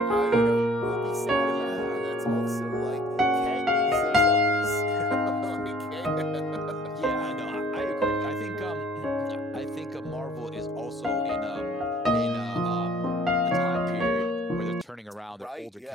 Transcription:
Already playing: F3 A#3 C#4 F4 A#4 C5 C#5
0.10 G#4
0.32 A#2 A#4
0.81 G#3 F#4
1.29 C#4 F#4 C#5
1.78 G#3 F#4
2.26 A#2
2.72 G#3 F#4
3.19 C#4 F#4 F#5
3.67 G#3 F#4 F5
3.92 D#5
4.14 G#2 F5
4.64 G#3 D#4
5.11 C4 D#4
5.58 G#3 D#4
6.05 D#3 D#5
6.55 G#3 D#4
7.03 C4 D#4 C5
7.53 G#3 D#4
7.77 C#5
8.02 G#2 C5
8.54 G#3 D#4
9.03 C#4 D#4 C#5
9.54 G#3 D#4
10.05 D#3
10.55 G#3 D#4
11.05 C#4 D#4 F5
11.29 D#5
11.55 G#3 D#4 C#5
11.81 F5
12.05 A#2 D#5
12.56 F3 F4
13.04 C4 F4
13.27 F5
13.51 F3 F4 C#5
13.75 D#5
14.00 A#3 C#5
14.50 F3 F4

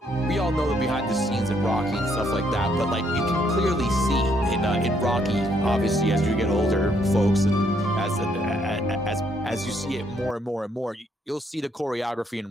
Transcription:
0.04 C2 C3 G3 D#4 C5 D#5 G5
0.22 G#5
0.37 A#5
0.53 C6
0.68 G#1 G#2 C4 F5 G#5
0.85 G5
1.00 A#5
1.16 G#5
1.31 G1 G2 D4 F4 B4 G5
1.62 F5
1.92 C2 C3 C4 D#4 G4 D#5 F6
2.09 D#6
2.24 D6
2.41 C6
2.55 F1 F2 G#3 F4 G#4 F5 A#5
2.73 C6
2.88 D#6
3.03 F6
3.18 D2 F3 G#4 D6
3.34 C6
3.49 D#6
3.65 D6
3.79 C2 G3 A#3 E4 G4 E5 C6
4.11 A#5
4.40 F1 F2 G#3 C4 F4 C5 G#5
4.57 G5
4.72 F5
4.88 D#5
5.02 G1 G2 G3 B3 D4 G4 B4 D5
5.19 D#5
5.33 F5
5.50 G5
5.64 D#2 G4 B4 D#5
5.81 D5
5.96 G5
6.12 F5
6.26 D2 G3 C4 E4 F#4 D5 E5
6.57 D5
6.89 G1 G2 B3 D4 G4
7.52 G#1 G#2 F3 C4 F4 D6
7.84 C6
8.15 F1 F2 G#3 F4 G#5
8.60 F5
8.83 G1 G2 C4 D#4 C5 G5
9.50 G1 G2 G3 B3 D4 B4 D5 D6
9.66 C5 C6
9.83 A#4 A#5
10.00 G#4 G#5
10.16 C2 C3 C4 D#4 G4 D5 D#5 G5 G6

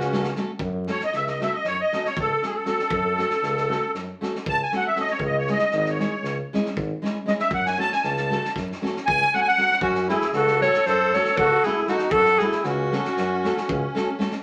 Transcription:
Already playing: C#2 C#4 F#4
0.00 snare
0.12 A3 C#4 F#4 A4, snare
0.24 snare
0.36 A3 C#4 F#4 A4, snare
0.59 F#2, kick
0.87 A3 C#4 F#4 A4 C#5, snare
1.00 D#5, snare
1.13 C#2 E5, snare
1.27 D#5, snare
1.40 A3 C#4 F#4 A4 E5, snare
1.53 D#5
1.64 F#2 C#5, snare
1.80 D#5
1.93 A3 C#4 F#4 A4, snare
2.05 C#5, snare
2.17 C#2 A4, kick
2.42 A3 C#4 F#4 G#4 A4, snare
2.55 A4
2.65 A3 C#4 F#4 A4, snare
2.79 snare
2.90 F#2, kick
3.16 A3 C#4 F#4 A4, snare
3.30 snare
3.43 C#2, snare
3.57 snare
3.68 A3 C#4 F#4 A4, snare
3.95 F#2, snare
4.21 A3 C#4 F#4 A4, snare
4.35 snare
4.46 C#2 A5, kick
4.63 G#5
4.72 A3 C#4 F#4 A4, snare
4.76 F#5
4.87 E5
4.96 A3 C#4 F#4 A4, snare
5.00 D#5
5.07 C#5, snare
5.19 C#2, kick
5.26 D#5
5.38 C#5
5.47 G#3 C#4 E4 G#4, snare
5.51 D#5
5.59 snare
5.71 G#1, snare
5.76 D#5
5.85 snare
5.90 C#5
5.99 G#3 C#4 E4 G#4, snare
6.23 C#2, snare
6.53 G#3 C#4 E4 G#4, snare
6.66 snare
6.76 G#1, kick
7.02 G#3 C#4 E4 G#4, snare
7.26 G#3 C#4 E4 G#4 D#5, snare
7.39 E5, snare
7.51 F#2 F#5, kick
7.66 G#5, snare
7.78 A3 C#4 F#4 A4 A5, snare
7.92 G#5, snare
8.03 C#2 A5, snare
8.17 snare
8.30 A3 C#4 F#4 A4, snare
8.45 snare
8.56 F#2, kick, snare
8.72 snare
8.82 A3 C#4 F#4 A4, snare
8.97 snare
9.06 C#2 G#5, kick
9.22 snare
9.33 A3 C#4 F#4 A4 F#5
9.41 G#5
9.47 F#5
9.57 A3 C#4 F#4 A4, snare
9.71 snare
9.81 F#2 C#4 F#4, kick
9.95 snare
10.08 A3 C#4 E4 F#4 G#4 A4, snare
10.21 snare
10.33 C#2 F#4 A4, snare
10.47 snare
10.61 A3 C#4 F#4 A4 C#5, snare
10.74 snare
10.86 F#2 A4 C5, snare
11.13 A3 C#4 F#4 A4 C#5, snare
11.25 snare
11.37 C#2 F#4 A4, kick
11.63 A3 C#4 E4 F#4 G#4 A4, snare
11.87 A3 C#4 D#4 F#4 A4, snare
11.98 snare
12.11 F#2 F#4 A4, kick
12.25 snare
12.39 A3 C#4 E4 F#4 G#4 A4, snare
12.52 snare
12.64 C#2 C#4 F#4, snare
12.92 A3 C#4 F#4 A4, snare
13.05 snare
13.17 F#2, snare
13.44 A3 C#4 F#4 A4, snare
13.57 snare
13.68 C#2, kick
13.95 A3 C#4 F#4 A4, snare
14.19 A3 C#4 F#4 A4, snare
14.31 snare

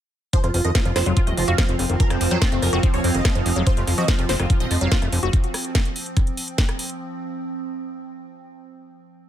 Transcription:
0.33 F3 C4 F4 C5, kick, closed hi-hat
0.44 F1 F3 F4, cross-stick, closed hi-hat
0.54 F1 F3 F4, open hi-hat
0.65 F2 D#3 D#5, closed hi-hat
0.75 F3 F4 C5, kick, snare, closed hi-hat
0.85 F1 F3 F4, closed hi-hat
0.96 F1 F3 C5, cross-stick, snare, open hi-hat
1.06 F1 F#3 F4, closed hi-hat
1.17 F4, kick, closed hi-hat
1.27 D#1 A3 D#5, closed hi-hat
1.37 F1 F3 F4, open hi-hat
1.48 F1 F#4 F5, closed hi-hat
1.58 F3, kick, cross-stick, snare, closed hi-hat
1.69 F1 F3, closed hi-hat
1.79 F1 F3, open hi-hat
1.90 F1 D#3, closed hi-hat
2.00 F3 A#4, kick, closed hi-hat
2.10 F1 F3 C4, cross-stick, closed hi-hat
2.21 F1 F3 C4, open hi-hat
2.31 F2 F#3 C5, closed hi-hat
2.42 C4 F4, kick, snare, closed hi-hat
2.52 F1 A3 C4, closed hi-hat
2.62 F1 F3 A#4, open hi-hat
2.73 F1 C4 F#4, cross-stick, closed hi-hat
2.83 F3 C4, kick, closed hi-hat
2.94 D#1 F3 C#5, closed hi-hat
3.04 F1 F3 C4, open hi-hat
3.15 F1 D#3 D#5, closed hi-hat
3.25 F3, kick, cross-stick, snare, closed hi-hat
3.35 F1 F3, closed hi-hat
3.46 F1 F3, open hi-hat
3.56 F1 F#3, closed hi-hat
3.67 F4 C5, kick, closed hi-hat
3.77 F1 A3 F4, closed hi-hat
3.87 F1 F3 F4, cross-stick, open hi-hat
3.98 F2 F#4 D#5, closed hi-hat
4.08 F3 F4, kick, snare, closed hi-hat
4.19 F1 F3 F4, closed hi-hat
4.29 F1 F3 C5, snare, open hi-hat
4.39 F1 D#3 F4, cross-stick, closed hi-hat
4.50 F3 F4, kick, closed hi-hat
4.60 D#1 F3 D#5, closed hi-hat
4.71 F1 F3 F4, open hi-hat
4.81 F1 F#3 F5, closed hi-hat
4.92 F4, kick, snare, closed hi-hat
5.02 F1 A3, cross-stick, closed hi-hat
5.12 F1 F3, open hi-hat
5.23 F1 F#4, closed hi-hat
5.33 kick, closed hi-hat
5.44 closed hi-hat
5.54 cross-stick, open hi-hat
5.65 closed hi-hat
5.75 kick, snare, closed hi-hat
5.85 closed hi-hat
5.96 open hi-hat
6.06 closed hi-hat
6.17 kick, cross-stick, closed hi-hat
6.27 closed hi-hat
6.37 open hi-hat
6.48 closed hi-hat
6.58 kick, snare, closed hi-hat
6.69 cross-stick, closed hi-hat
6.79 open hi-hat
6.90 closed hi-hat

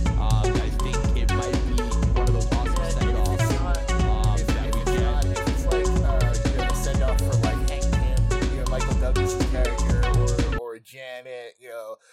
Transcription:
Already playing: A1 C#5
0.06 A4, kick, mid tom, shaker
0.19 F#1
0.30 F#1, closed hi-hat, mid tom
0.44 F#4, shaker
0.55 kick, snare, shaker
0.69 F#1
0.80 E1, closed hi-hat, low woodblock
0.93 F#1 A4, shaker
1.04 kick, shaker
1.18 F#1
1.29 F#2 F#4, closed hi-hat
1.42 shaker
1.53 kick, snare, closed hi-hat, shaker
1.67 G#1
1.78 A4, closed hi-hat
1.92 A1, low woodblock, shaker
2.03 kick, mid tom, shaker
2.16 F#1 F#4, low woodblock
2.27 F#1, closed hi-hat, mid tom
2.41 shaker
2.52 kick, snare, shaker
2.65 F#1 A4
2.76 E1, closed hi-hat, low woodblock
2.90 F#1, shaker
3.01 F#4, kick, shaker
3.15 F#1
3.26 F#2, closed hi-hat
3.39 E4, mid tom, shaker
3.50 G#4, kick, snare, closed hi-hat, shaker
3.64 G#1
3.75 closed hi-hat
3.88 A1 F#4, shaker
3.99 F#4, kick, mid tom, shaker
4.13 F#1
4.24 F#1, closed hi-hat, mid tom
4.37 shaker
4.49 A4, kick, snare, shaker
4.62 F#1
4.73 E1, closed hi-hat, low woodblock
4.87 F#1 F#4, shaker
4.98 kick, shaker
5.11 F#1
5.22 F#2, closed hi-hat
5.36 A4, shaker
5.47 kick, snare, closed hi-hat, shaker
5.61 G#1
5.71 F#4, closed hi-hat
5.85 A1, low woodblock, shaker
5.96 kick, mid tom, shaker
6.10 F#1, low woodblock
6.21 F#1 A4, closed hi-hat, mid tom
6.34 shaker
6.45 kick, snare, shaker
6.59 F#1 F#4
6.70 E1, closed hi-hat, low woodblock
6.83 F#1, shaker
6.94 kick, shaker
7.08 F#1 A4
7.19 F#2, closed hi-hat
7.32 mid tom, shaker
7.43 F#4, kick, snare, closed hi-hat, shaker
7.57 G#1
7.68 closed hi-hat
7.82 A1, shaker
7.93 A4, kick, mid tom, shaker
8.06 F#1
8.17 F#1, closed hi-hat, mid tom
8.31 F#4, shaker
8.42 kick, snare, shaker
8.55 F#1
8.66 E1, closed hi-hat, low woodblock
8.80 F#1 A4, shaker
8.91 kick, shaker
9.05 F#1
9.16 F#2 F#4, closed hi-hat
9.29 shaker
9.40 kick, snare, closed hi-hat, shaker
9.54 G#1
9.65 A4, closed hi-hat
9.78 A1, low woodblock, shaker
9.89 kick, mid tom, shaker
10.03 F#1 F#4, closed hi-hat, low woodblock
10.14 F#1, closed hi-hat, mid tom
10.28 shaker
10.39 kick, snare, shaker
10.52 F#1 A4

